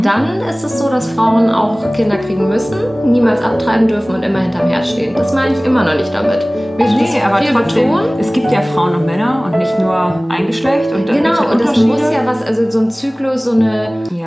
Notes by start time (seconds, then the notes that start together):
0.16 A2
0.45 E4
0.71 B3 C#5
1.01 E3
1.26 B3 E5
1.57 A3
1.83 D2 D5
2.13 F#4
2.39 D4 A4
2.68 A2
2.96 D4
3.23 A3 B4
3.50 E2 C#5
3.79 A4
4.06 B3
4.33 B2
4.59 B3 D5
4.89 A3
5.15 F#2 D5
5.43 A4
5.71 D4
5.99 F#3
6.24 D4 D5
6.54 A3
6.81 A2 G#5
7.10 B4
7.38 C#4
7.65 E3
7.92 C#4
8.19 A3
8.44 D3 F#5
8.74 A4
9.01 D4
9.28 A3
9.53 A4 E5
9.82 D4
10.09 E3
10.38 A4
10.64 E4 C#5
10.93 A3
11.20 E4 B4
11.51 B3
11.75 A2 A3 B3 E4 A4
13.58 A2
13.85 E4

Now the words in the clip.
dann ist es so, dass Frauen auch Kinder kriegen müssen, niemals abtreiben dürfen und immer hinterm Herd stehen. Das meine ich immer noch nicht damit. Ich möchte das viel betonen. es gibt ja Frauen und Männer und nicht nur ein Geschlecht. Und dann Genau, und das muss ja was, also so ein Zyklus, so eine Ja.